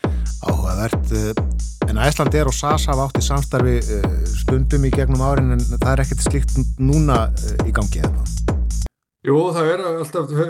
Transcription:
<<
  \new Staff \with { instrumentName = "Sub bass" } { \clef bass \time 4/4 \key c \major \tempo 4 = 135 r1 | r1 | r16 a,,16 a,,16 a,,16 r16 a,,16 a,,16 a,,16 r16 a,,16 a,,16 a,,16 r16 a,,16 a,,16 a,,16 | r16 a,,16 a,,16 a,,16 r16 a,,16 a,,16 a,,16 r16 a,,16 a,,16 a,,16 r16 a,,16 a,,16 a,,16 |
r16 a,,16 a,,16 a,,16 r16 a,,16 a,,16 a,,16 r16 a,,16 a,,16 a,,16 r16 a,,16 a,,16 a,,16 | }
  \new DrumStaff \with { instrumentName = "Drums" } \drummode { \time 4/4 bd8 hho8 bd8 hho8 bd8 hho8 bd8 hho8 | bd8 hho8 bd8 hho8 bd8 hho8 bd8 hho8 | bd8 hho8 bd8 hho8 bd8 hho8 bd8 hho8 | bd8 hho8 bd8 hho8 bd8 hho8 r8 hho8 |
<hh bd>8 hho16 hh16 <hh bd>8 hho16 hh16 <hh bd>8 hho16 hh16 <hh bd>8 hho16 hh16 | }
>>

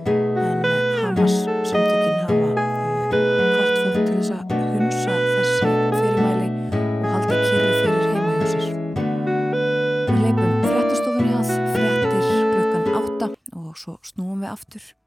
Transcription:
<<
  \new Staff \with { instrumentName = "Alto saxophone" } { \time 4/4 \key b \dorian \tempo 4 = 108 r8 fis'8 b'4 r8 a'8 dis''4 | r8 gis'4 b'2 r8 | r8 fis'8 b'4 a'8 a'4 r8 | r8 gis'8 b'4 a'8 a'4 r8 |
r8 fis'8 b'4 r8 a'8 d''4 | r8 fis'8 b'8 a'2 r8 | }
  \new Staff \with { instrumentName = "Nylon-string guitar" } { \time 4/4 \key b \dorian << { <a dis' gis'>2 <a dis' gis'>4 <a dis' gis'>8 r8 | <a dis' gis'>4 r8 <a dis' gis'>4. <a dis' gis'>8 r8 | <a d' fis'>2 <a d' fis'>8 r8 <a d' fis'>4 | <gis cis' e'>4 <gis cis' e'>8 <gis cis' e'>4. <gis cis' e'>4 |
<a b fis'>2 <a b fis'>4 <bes d' e'>8 r8 | <a e' fis'>4 <a e' fis'>8 <cis' b'>4. <cis' gis' b'>4 | } \\ { b,2 fis2 | b,2 fis2 | b,2 b,2 | a,2 e2 |
d2 a,4 r4 | b,2 a2 | } >> }
>>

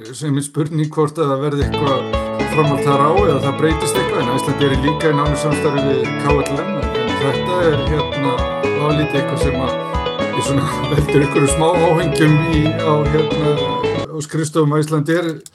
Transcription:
<<
  \new Staff \with { instrumentName = "Clean electric guitar" } { \time 6/8 \key a \major \tempo 4. = 77 r2. | r16 a'16 cis''16 a'16 cis''8 gis'16 b'16 e''16 a'16 cis''8 | b'16 e''16 cis''8 a'16 a'16 b'16 a'16 b'8 a'16 cis''16 | r16 b'16 d''16 b'16 d''8 a'16 b'16 e''16 a'16 cis''8 |
b'16 e''16 cis''8 a'16 a'16 b'16 a'16 b'8 a'16 cis''16 | r16 b'16 d''16 b'16 cis''8 gis'16 b'16 e''16 gis'16 cis''8 | b'16 e''16 cis''8 b'16 b'16 cis''16 b'16 cis''8 b'16 d''16 | r16 gis'16 b'16 gis'16 cis''8 gis'16 b'16 e''16 gis'16 b'8 |
a'16 e''16 cis''8 a'16 a'16 b'16 a'16 b'8 a'16 cis''16 | }
  \new Staff \with { instrumentName = "Clean electric guitar" } { \time 6/8 \key a \major << { r2. | r8 cis'8 gis'8 b'4 cis'8 | r8 cis'8 gis'8 a'16 b'8. cis'8 | r8 e'8 fis'8 b'4 e'8 |
r8 e'8 e'16 fis'16 a'16 b'8. e'8 | r8 d'8 gis'8 cis''4 d'8 | r8 d'8 gis'8 cis''4 d'8 | r8 e'8 gis'8 b'4 e'8 |
r8 e'8 gis'2 | } \\ { r2. | a,4 a4 e4 | a,4 a4 e4 | d4 a4 a,4 |
d4 a4 a,4 | e4 b4 b,4 | e4 b4 b,4 | cis4 e4 cis4 |
a,4 a8 cis8 d8 e8 | } >> }
  \new Staff \with { instrumentName = "Picked electric bass" } { \clef bass \time 6/8 \key a \major r2. | a,,8 r4 cis,16 r16 a,,16 r16 a,8 | a,,8 r4 cis,16 r16 a,,16 r16 a,,8 | d,8 r4 fis,16 r16 d,16 r16 d8 |
d,8 r4 fis,16 r16 d,16 r16 b,,8 | e,8 r4 gis,16 r16 e,16 r16 e8 | e,8 r4 gis,16 r16 e,16 r16 d,8 | cis,8 r4 e,16 r16 cis,16 r16 b,,8 |
a,,8 r4 cis,16 r16 a,,16 r16 gis,,8 | }
  \new DrumStaff \with { instrumentName = "Drums" } \drummode { \time 6/8 hh4. hh4. | <hh bd>8 hh8 <hh bd>8 <hh sn>8 hh8 hh8 | <hh bd>8 hh8 <hh bd>8 <hh sn>8 hh8 hh8 | <hh bd>8 hh8 <hh bd>8 <hh sn>8 hh8 hh8 |
<hh bd>8 hh8 <hh bd>8 <hh sn>8 hh8 sn16 tomfh16 | <hh bd>8 hh8 <hh bd>8 <hh sn>8 hh8 hh8 | <hh bd>8 hh8 <hh bd>8 <hh sn>8 hh8 hh8 | <hh bd>8 hh8 <hh bd>8 <hh sn>8 hh8 hh8 |
<hh bd>8 hh8 <hh bd>8 <hh sn>8 hh8 sn16 sn16 | }
>>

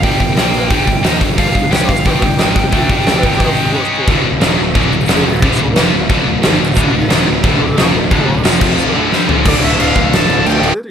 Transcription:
<<
  \new Staff \with { instrumentName = "Lead electric guitar" } { \time 4/4 \key d \minor \tempo 4 = 179 g''2. r4 | f''4 g''8 f''8 g''2~ | g''2. r4 | r1 |
r1 | r1 | r1 | d''8 e''8 f''4 a''4 g''4 | }
  \new Staff \with { instrumentName = "Distorted electric guitar" } { \clef bass \time 4/4 \key d \minor <g, d g>8 <g, d>8 <bes, f bes>4 <g, d g>8 <g, d>8 <ees bes ees'>8 <g, d>8 | <g, d g>8 <g, d>8 <cis gis cis'>8 <g, d>8 <g, d g>8 <g, d>8 <gis, ees gis>8 <g, d>8 | <d a d'>8 <g, d g>8 <d a d'>8 <g, d g>8 <gis, dis gis>4 <cis gis cis'>4 | <d, a, d>8 <d, a,>8 <ees, bes, ees>8 <d, a,>8 <d, a, d>8 <d, a,>8 <f, c f>8 <d, a,>8 |
<d, a, d>8 <d, a,>8 <f, c f>8 <d, a,>8 <d, a, d>8 <d, a,>8 <g, d g>8 <d, a,>8 | <d, a, d>8 <d, a,>8 <ees, bes, ees>8 <d, a,>8 <d, a, d>8 <d, a,>8 <f, c f>8 <d, a,>8 | <d, a, d>8 <d, a,>8 <f, c f>8 <f, c f>4 <d, a, d>8 <g, d g>8 <d, a, d>8 | <d, a, d>2 <d, a, d>2 | }
  \new Staff \with { instrumentName = "Distorted electric guitar" } { \clef bass \time 4/4 \key d \minor <g, d g>8 <g, d>8 <bes, f bes>4 <g, d g>8 <g, d>8 <ees bes ees'>8 <g, d>8 | <g, d g>8 <g, d>8 <cis gis cis'>8 <g, d>8 <g, d g>8 <g, d>8 <gis, ees gis>8 <g, d>8 | <d a d'>8 <g, d g>8 <d a d'>8 <g, d g>8 <gis, dis gis>4 <cis gis cis'>4 | <d, a, d>8 <d, a,>8 <ees, bes, ees>8 <d, a,>8 <d, a, d>8 <d, a,>8 <f, c f>8 <d, a,>8 |
<d, a, d>8 <d, a,>8 <f, c f>8 <d, a,>8 <d, a, d>8 <d, a,>8 <g, d g>8 <d, a,>8 | <d, a, d>8 <d, a,>8 <ees, bes, ees>8 <d, a,>8 <d, a, d>8 <d, a,>8 <f, c f>8 <d, a,>8 | <d, a, d>8 <d, a,>8 <f, c f>8 <f, c f>4 <d, a, d>8 <g, d g>8 <d, a, d>8 | <d, a, d>2.~ <d, a, d>8 <d, a, d>8 | }
  \new Staff \with { instrumentName = "Overdriven electric guitar" } { \clef bass \time 4/4 \key d \minor r1 | r1 | r1 | r1 |
r1 | <d, a, d>8 <d, a,>8 <ees, bes, ees>8 <d, a,>8 <d, a, d>8 <d, a,>8 <f, c f>8 <d, a,>8 | <d, a, d>8 <d, a,>8 <f, c f>8 <f, c f>4 <d, a, d>8 <g, d g>8 <d, a, d>8 | <d, a, d>8 <d, a, d>8 <d, a, d>8 <d, a, d>8 <d, a, d>8 <d, a, d>8 <d, a, d>8 <d, a, d>8 | }
  \new Staff \with { instrumentName = "Picked electric bass" } { \clef bass \time 4/4 \key d \minor g,,8 g,,8 bes,,4 g,,8 g,,8 ees,8 g,,8 | g,,8 g,,8 cis,8 g,,8 g,,8 g,,8 gis,,8 g,,8 | d,8 g,,8 d,8 g,,8 gis,,4 r4 | d,,8 d,,8 ees,,8 d,,8 d,,8 d,,8 f,,8 d,,8 |
d,,8 d,,8 f,,8 d,,8 d,,8 d,,8 g,,8 d,,8 | d,,8 d,,8 ees,,8 d,,8 d,,8 d,,8 f,,8 d,,8 | d,,8 d,,8 f,,8 f,,8 r2 | d,,8 d,,8 d,,8 d,,8 d,,8 d,,8 d,8 d,,8 | }
  \new DrumStaff \with { instrumentName = "Drums" } \drummode { \time 4/4 <hho bd>8 <hho bd>8 <hho sn>8 hho8 <hho bd>8 <hho bd>8 <hho sn>8 <hho bd>8 | <hho bd>8 <hho bd>8 <hho sn>8 <hho bd>16 sn16 <hho bd>8 <hho bd>8 <hho sn>8 <hho bd>8 | <hho bd>8 <hho bd>8 <hho sn>8 <hho bd>16 sn16 <hho bd>8 hho8 r4 | <cymc bd>4 <cymc sn>4 <cymc bd>4 <cymc sn>4 |
<cymc bd>4 <cymc sn>4 <cymc bd>4 <cymc sn>4 | <cymc bd>4 <cymc sn>4 <cymc bd>4 <cymc sn>4 | <cymc bd>4 <cymc sn>8 <cymc bd>8 r4 sn8 tomfh8 | <cymc bd>8 cymc8 cymc8 <cymc bd>8 <cymc sn>8 cymc8 cymc8 cymc8 | }
>>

